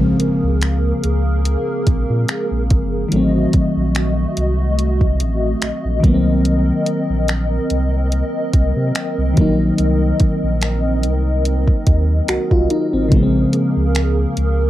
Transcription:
0.00 0.12 A#1 loud
0.00 3.06 C#3 medium
0.00 3.07 F3 medium
0.00 3.09 G#3 medium
0.00 3.08 A#3 medium
0.00 3.10 C4 medium
0.00 3.08 G#4 medium
0.00 3.08 A#4 medium
0.00 impact medium
0.20 closed hi-hat medium
0.43 0.92 C#2 medium
0.62 finger snap loud
0.62 closed hi-hat medium
1.03 1.56 C#2 medium
1.03 closed hi-hat medium
1.45 closed hi-hat medium
1.87 2.05 A#1 medium
1.87 kick medium
1.87 closed hi-hat medium
2.10 2.25 A#2 medium
2.28 finger snap medium
2.28 closed hi-hat medium
2.51 2.73 A#1 medium
2.70 3.04 F#1 medium
2.70 kick medium
2.70 closed hi-hat medium
3.09 3.46 A1 loud
3.09 5.98 D#3 medium
3.09 5.99 F#3 medium
3.09 6.01 A3 medium
3.09 6.01 F#4 medium
3.09 13.08 D#5 medium
3.09 closed hi-hat medium
3.14 6.00 A3 medium
3.14 6.02 C4 medium
3.53 kick medium
3.53 closed hi-hat medium
3.76 4.26 A#1 medium
3.95 finger snap loud
3.95 closed hi-hat medium
4.37 5.22 C2 medium
4.37 closed hi-hat medium
4.79 closed hi-hat medium
5.01 kick medium
5.20 5.54 A1 medium
5.20 closed hi-hat medium
5.62 5.71 A#1 medium
5.62 finger snap medium
5.62 closed hi-hat medium
5.85 6.00 A#1 medium
6.00 6.71 C2 loud
6.00 9.31 D#3 medium
6.00 9.32 F#3 medium
6.00 13.08 C4 medium
6.00 13.08 A#4 medium
6.00 kick loud
6.00 closed hi-hat medium
6.05 9.34 A#3 medium
6.05 6.13 B3 medium
6.14 9.38 C4 medium
6.45 closed hi-hat medium
6.86 closed hi-hat medium
7.10 7.59 A#1 medium
7.28 finger snap loud
7.28 closed hi-hat medium
7.70 8.22 C2 medium
7.70 closed hi-hat medium
8.12 closed hi-hat medium
8.53 8.72 C2 loud
8.53 kick medium
8.53 closed hi-hat medium
8.77 8.92 C3 loud
8.95 finger snap loud
8.95 closed hi-hat medium
9.18 9.33 C2 medium
9.33 12.64 D#3 medium
9.33 12.66 F#3 medium
9.33 closed hi-hat medium
9.37 9.71 A#1 medium
9.37 12.67 A#3 medium
9.37 12.27 D#4 medium
9.37 kick medium
9.78 10.13 C2 loud
9.78 closed hi-hat medium
10.20 kick medium
10.20 closed hi-hat medium
10.43 11.05 A#1 medium
10.62 finger snap loud
10.62 closed hi-hat medium
11.03 11.71 C2 medium
11.03 closed hi-hat medium
11.45 closed hi-hat medium
11.68 kick medium
11.87 12.21 D#2 medium
11.87 kick medium
11.87 closed hi-hat medium
12.28 12.38 C2 soft
12.28 12.50 F#4 medium
12.28 finger snap medium
12.28 closed hi-hat medium
12.51 12.67 C2 medium
12.51 12.70 F4 medium
12.51 kick medium
12.70 12.92 D#4 medium
12.70 closed hi-hat medium
12.93 13.14 G#1 medium
12.93 13.22 C4 medium
13.09 13.46 A#1 loud
13.09 14.70 C#3 medium
13.09 14.70 F3 medium
13.09 14.70 A#3 medium
13.09 14.70 G#4 medium
13.09 14.70 A#4 medium
13.09 kick loud
13.09 closed hi-hat medium
13.14 14.70 G#3 medium
13.14 13.21 B3 medium
13.23 14.70 C4 medium
13.53 closed hi-hat medium
13.77 14.26 C#2 medium
13.95 finger snap loud
13.95 closed hi-hat medium
14.37 14.70 C#2 medium
14.37 closed hi-hat medium

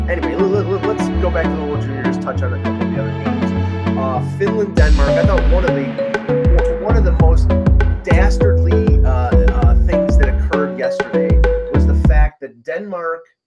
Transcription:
0.00 0.38 D2 medium
0.00 2.32 D2 medium
0.00 2.32 D3 medium
0.00 2.32 E4 medium
0.00 2.32 F#4 medium
0.23 0.29 D4 medium
0.23 0.30 E4 loud
0.39 0.50 F#3 medium
0.39 0.50 D4 medium
0.39 0.51 F#4 medium
0.53 0.99 A2 medium
0.83 0.90 D4 medium
0.83 0.90 F#4 loud
0.99 1.11 F#3 medium
0.99 1.11 D4 medium
0.99 1.11 E4 medium
1.14 1.60 D2 medium
1.44 1.57 F#3 medium
1.44 1.57 D4 medium
1.44 1.57 E4 medium
1.74 2.20 A2 medium
2.04 2.17 F#3 medium
2.04 2.17 D4 medium
2.04 2.18 E4 loud
2.35 4.75 F#2 medium
2.35 2.81 F#2 medium
2.35 4.75 C#3 medium
2.35 4.75 E4 medium
2.35 4.75 A4 medium
2.65 2.71 A3 medium
2.65 2.72 E4 loud
2.81 2.92 F#3 medium
2.81 2.92 A3 medium
2.81 2.93 E4 medium
2.95 3.41 C#3 medium
3.25 3.32 A3 medium
3.25 3.32 B3 loud
3.41 3.53 F#3 medium
3.41 3.53 A3 medium
3.41 3.53 E4 medium
3.56 4.02 F#2 medium
3.86 3.99 F#3 medium
3.86 3.99 A3 medium
3.86 3.99 E4 medium
4.17 4.62 C#3 medium
4.46 4.60 F#3 medium
4.46 4.60 A3 medium
4.46 4.60 E4 medium
4.77 5.03 B1 loud
4.77 kick loud
4.77 crash medium
4.77 downlifter medium
5.07 5.20 D3 medium
5.07 5.20 B3 medium
5.07 5.21 C#4 medium
5.07 5.21 D5 medium
5.24 5.61 A1 medium
5.24 kick medium
5.38 cross-stick medium
5.68 5.81 D3 medium
5.68 5.81 B3 medium
5.68 5.81 C#4 medium
5.68 5.93 C#5 medium
5.68 cross-stick medium
5.98 6.12 C#5 medium
6.14 cross-stick loud
6.28 6.41 D3 medium
6.28 6.42 B3 medium
6.28 6.42 C#4 medium
6.28 6.42 B4 medium
6.45 kick medium
6.59 7.03 B4 medium
6.59 cross-stick medium
6.89 7.15 B1 loud
6.89 7.02 D3 medium
6.89 7.02 B3 medium
6.89 7.03 C#4 medium
7.20 7.58 E2 loud
7.20 kick loud
7.50 7.63 G3 medium
7.50 7.63 B3 medium
7.50 7.63 E4 medium
7.50 7.63 C#5 medium
7.66 7.92 E2 medium
7.66 kick medium
7.80 cross-stick medium
8.10 8.24 D2 medium
8.10 8.23 G3 medium
8.10 8.23 B3 medium
8.10 8.24 E4 medium
8.10 8.36 B4 medium
8.10 kick medium
8.10 cross-stick medium
8.41 8.80 E2 loud
8.41 8.54 B4 medium
8.71 8.84 G3 medium
8.71 8.84 B3 medium
8.71 8.84 E4 medium
8.71 8.85 A4 medium
8.87 9.24 E2 medium
8.87 kick medium
9.31 9.57 B1 medium
9.31 9.44 G3 medium
9.31 9.45 B3 medium
9.31 9.45 E4 medium
9.31 9.45 B4 medium
9.31 kick medium
9.48 cross-stick medium
9.62 9.88 D2 loud
9.62 kick loud
9.92 10.05 F#3 medium
9.92 10.05 D4 medium
9.92 10.06 E4 medium
9.92 10.06 D5 medium
10.09 10.46 C#2 medium
10.09 kick medium
10.23 cross-stick medium
10.53 10.66 F#3 medium
10.53 10.66 D4 medium
10.53 10.66 F#4 medium
10.53 10.78 C#5 medium
10.53 cross-stick medium
10.83 10.97 C#5 medium
11.00 cross-stick loud
11.13 11.26 F#3 medium
11.13 11.27 D4 medium
11.13 11.27 E4 medium
11.13 11.27 B4 medium
11.30 kick medium
11.44 11.88 B4 medium
11.44 cross-stick medium
11.74 12.00 D2 loud
11.74 11.87 F#3 medium
11.74 11.87 D4 medium
11.74 11.87 E4 medium
12.05 12.31 F#1 loud
12.05 kick loud

